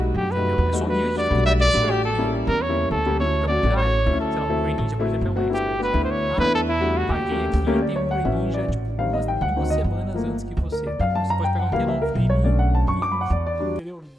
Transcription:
Already playing: upright piano G3 A3 D#4 F#4
0.14 upright bass F#2, trumpet G4
0.31 trumpet B4
0.36 upright piano G3 A3 D#4 F#4
0.58 upright bass E2
0.72 upright piano G3 A3 D#4 F#4
0.86 upright piano G3 A3 D4 F#4, trumpet B4
1.15 upright piano G3 A3 D4 F#4, trumpet D5
1.30 upright bass B1, upright piano G3 A3 D4 F#4
1.46 trumpet E5
1.61 trumpet D5
1.73 upright bass A1, upright piano G3 A3 D4 F#4
1.81 upright piano G3 A3 D4 F#4
1.90 trumpet G4
2.05 trumpet A4
2.18 upright piano G3 A#3 C#4 E4
2.47 upright bass E2, trumpet A#4
2.62 trumpet C#5
2.69 upright piano G3 A#3 C#4 E4
2.91 upright bass D2, trumpet A4
3.06 upright piano G3 A#3 C#4 G4
3.20 upright piano F#3 A3 C#4 E4, trumpet C#5
3.48 upright piano F#3 A3 C#4 F#4, trumpet D5
3.63 upright bass A1, upright piano F#3 A3 C#4 F#4
3.77 trumpet C#5
4.05 upright bass D2, upright piano F#3 A3 C#4 E4
4.12 upright piano F#3 A3 C#4 E4
4.21 trumpet A4
4.49 upright piano F#3 A3 C4 E4
4.78 upright bass A1
4.99 upright piano F#3 A3 C4 E4
5.21 upright bass G1
5.35 upright piano F#3 A3 C4 F#4
5.50 upright piano A3 B3 D4 E4, trumpet G4
5.78 upright piano A3 B3 D4 F#4
5.83 trumpet B4
5.92 upright bass D2, upright piano A3 B3 D4 E4
6.04 trumpet C5
6.11 trumpet C#5
6.36 upright bass E2, upright piano A3 B3 D4 E4, trumpet B4
6.44 upright piano A3 B3 D4 E4
6.55 trumpet A4
6.69 trumpet E4
6.81 upright piano G3 A3 D4 F#4
6.97 trumpet F#4
7.09 upright bass D#2, trumpet G4
7.31 upright piano A3 A#3 C#4 G4
7.53 upright bass D2
7.66 upright piano A3 A#3 C#4 G4
7.82 upright piano D5
7.96 upright piano C#5
8.11 upright piano F#5
8.24 upright bass A1, upright piano E3 F#3 C#4 E5
8.54 upright piano D5
8.68 upright bass A1
8.98 upright piano D#3 G3 C4 F5
9.13 upright piano D#5
9.28 upright piano G5
9.41 upright bass D2, upright piano F#5
9.56 upright piano D#3 F#3 C4
9.70 upright piano D#5
9.84 upright bass G1
10.14 upright piano F3 A3 A#3
10.57 upright bass D2
10.72 upright piano A#4
10.87 upright piano D5
10.99 upright bass F#2, upright piano F5
11.15 upright piano A5
11.30 upright piano A#5
11.44 upright piano G5
11.59 upright piano F#5
11.72 upright bass C#2, upright piano E3 G3 A#3 F5
11.88 upright piano E5
12.02 upright piano A#4
12.15 upright bass B1
12.30 upright piano C#5
12.44 upright piano D3 A3 C#4 D5
12.59 upright piano F#5
12.75 upright piano A5
12.87 upright bass F#2, upright piano C#6
13.02 upright piano D6
13.12 upright piano B5
13.21 upright piano F#5
13.30 upright bass E2, upright piano D5
13.46 upright piano D5
13.59 upright piano F#3 G3 D4

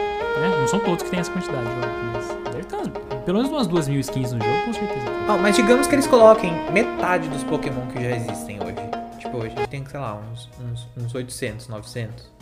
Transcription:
Already playing: shamisen G#3 D#4, horsehead fiddle G#4
0.20 shamisen G#3 D#4, horsehead fiddle A#4
0.35 shamisen G#3 D#4
0.52 shamisen G#3 D#4
0.84 shamisen G#3 D#4, horsehead fiddle G#4
1.00 shamisen G#3 D#4, horsehead fiddle F4
1.17 shamisen G#3 D#4
1.49 shamisen G#3 D#4
1.66 shamisen G#3 D#4
1.82 shamisen G#3 D#4
2.14 shamisen G#3 D#4
2.29 shamisen G#3 D#4
2.46 shamisen G#3 D#4
2.78 shamisen G#3 D#4
2.95 shamisen G#3 D#4
3.11 shamisen G#3 D#4
3.44 shamisen G#3 D#4
3.60 shamisen G#3 D#4
3.76 shamisen G#3 D#4
4.08 shamisen G#3 D#4
4.24 shamisen G#3 D#4
4.40 shamisen G#3 D#4, horsehead fiddle G#4
4.72 shamisen G#3 D#4, horsehead fiddle G#4
4.89 shamisen G#3 D#4
5.06 shamisen G#3 D#4, horsehead fiddle F4
5.39 shamisen G#3 D#4
5.54 shamisen G#3 D#4
5.71 shamisen G#3 D#4
6.03 shamisen G#3 D#4, horsehead fiddle D#4
6.19 shamisen G#3 D#4
6.34 shamisen D#3 A#3, horsehead fiddle D#4
6.67 shamisen D#3 A#3, horsehead fiddle F4
6.83 shamisen D#3 A#3
6.97 shamisen D#3 A#3, horsehead fiddle C4
7.31 shamisen D#3 A#3
7.48 shamisen D#3 A#3
7.64 shamisen D#3 A#3
7.96 shamisen D#3 A#3
8.12 shamisen D#3 A#3
8.28 shamisen D#3 A#3
8.61 shamisen D#3 A#3
8.77 shamisen D#3 A#3
8.93 shamisen A#3 F4
9.25 shamisen A#3 F4
9.41 shamisen A#3 F4
9.56 shamisen A#3 F4, horsehead fiddle G#4

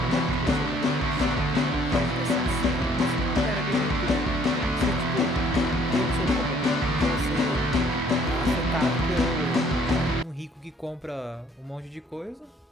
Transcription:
0.09 distorted electric guitar E2 B2 E3, snare, crash
0.29 distorted electric guitar E2 B2 E3, kick
0.47 distorted electric guitar D3 A3 D4, kick, snare, crash
0.66 distorted electric guitar D3 A3 D4
0.82 distorted electric guitar D3 A3 D4, snare, crash
1.01 distorted electric guitar D3 A3 D4, kick
1.18 distorted electric guitar D3 A3 D4, kick, snare, crash
1.35 distorted electric guitar D3 A3 D4, kick
1.55 distorted electric guitar D3 A3 D4, snare, crash
1.73 distorted electric guitar D3 A3 D4, kick
1.92 distorted electric guitar E2 B2 E3, kick, snare, crash
2.10 distorted electric guitar E2 B2 E3
2.28 distorted electric guitar E2 B2 E3, snare, crash
2.46 distorted electric guitar E2 B2 E3, kick
2.63 distorted electric guitar E2 B2 E3, kick, snare, crash
2.80 distorted electric guitar E2 B2 E3, kick
2.98 distorted electric guitar E2 B2 E3, snare, crash
3.18 distorted electric guitar E2 B2 E3, kick
3.35 distorted electric guitar D3 A3 D4, kick, snare, crash
3.54 distorted electric guitar D3 A3 D4
3.72 distorted electric guitar D3 A3 D4, snare, crash
3.90 distorted electric guitar D3 A3 D4, kick
4.07 distorted electric guitar D3 A3 D4, kick, snare, crash
4.25 distorted electric guitar D3 A3 D4, kick
4.44 distorted electric guitar D3 A3 D4, snare, crash
4.62 distorted electric guitar D3 A3 D4, kick
4.80 distorted electric guitar E2 B2 E3, kick, snare, crash
4.98 distorted electric guitar E2 B2 E3
5.17 distorted electric guitar E2 B2 E3, snare, crash
5.35 distorted electric guitar E2 B2 E3, kick
5.52 distorted electric guitar E2 B2 E3, kick, crash
5.56 snare
5.70 distorted electric guitar E2 B2 E3, kick
5.89 distorted electric guitar E2 B2 E3, crash
5.93 snare
6.07 distorted electric guitar E2 B2 E3, kick
6.25 distorted electric guitar D3 A3 D4, kick, snare, crash
6.44 distorted electric guitar D3 A3 D4
6.62 distorted electric guitar D3 A3 D4, snare, crash
6.82 distorted electric guitar D3 A3 D4, kick
7.00 distorted electric guitar D3 A3 D4, kick, snare, crash
7.19 distorted electric guitar D3 A3 D4, kick
7.36 distorted electric guitar D3 A3 D4, snare, crash
7.55 distorted electric guitar D3 A3 D4, kick
7.71 distorted electric guitar E2 B2 E3, kick, snare, crash
7.88 distorted electric guitar E2 B2 E3
8.08 distorted electric guitar E2 B2 E3, snare, crash
8.24 distorted electric guitar E2 B2 E3, kick
8.45 distorted electric guitar E2 B2 E3, kick, snare, crash
8.63 distorted electric guitar E2 B2 E3, kick
8.80 distorted electric guitar E2 B2 E3, snare, crash
8.99 distorted electric guitar E2 B2 E3, kick
9.17 distorted electric guitar E2 B2 E3, kick, snare, crash
9.36 distorted electric guitar E2 B2 E3
9.54 distorted electric guitar E2 B2 E3, snare, crash
9.71 distorted electric guitar E2 B2 E3, kick
9.88 distorted electric guitar E2 B2 E3, kick, snare, crash
10.07 distorted electric guitar E2 B2 E3, kick

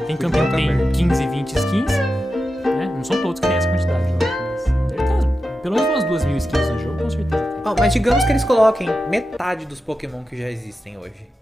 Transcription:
Already playing: resonator guitar played with a steel bar G5
0.00 ukulele D4 F4 A#4
0.32 upright bass C2, ukulele C4 E4 G4 A#4, resonator guitar played with a steel bar E5
0.78 ukulele C4 E4 A#4
1.09 ukulele C4 E4 G4 A#4
1.54 upright bass G2, ukulele C4 E4 A#4, resonator guitar played with a steel bar D5
1.86 upright bass G2, ukulele C4 E4 G4 A#4, resonator guitar played with a steel bar C5
2.32 ukulele C4 E4 A#4
2.64 ukulele C4 E4 G4 A#4
3.10 ukulele C4 E4 A#4, resonator guitar played with a steel bar D5
3.43 upright bass F2, ukulele D#4 F4 A4 C5, resonator guitar played with a steel bar D#5
3.88 ukulele D#4 F4 C5
4.20 ukulele D#4 F4 A4 C5, resonator guitar played with a steel bar C5
4.65 upright bass C2, ukulele D#4 F4 C5
4.98 upright bass C2, ukulele D#4 F4 A4 C5
5.43 ukulele D#4 F4 C5
5.75 ukulele D#4 F4 A4 C5, resonator guitar played with a steel bar D#5
6.20 upright bass F2, ukulele D#4 F4 C5
6.38 upright bass D#2
6.53 upright bass D#2, ukulele D#4 G4 A#4 D5, resonator guitar played with a steel bar D#5
6.66 resonator guitar played with a steel bar D5
6.98 ukulele D#4 A#4 D5
7.31 ukulele D#4 G4 A#4 D5
7.76 upright bass A#1, ukulele D#4 A#4 D5, resonator guitar played with a steel bar F5
8.08 upright bass A#1, ukulele D#4 G4 A#4 D5, resonator guitar played with a steel bar G5
8.55 ukulele D#4 A#4 D5
8.86 ukulele D#4 G4 A#4 D5
9.32 ukulele A#4 D5

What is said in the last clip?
Tem campeão que tem aberta. 15, 20 skins, né? Não são todos que tem essa quantidade, óbvio, mas deve ter umas- pelo menos umas 2 mil skins no jogo, com certeza tem. Ó, mas digamos que eles coloquem metade dos Pokémon que já existem hoje.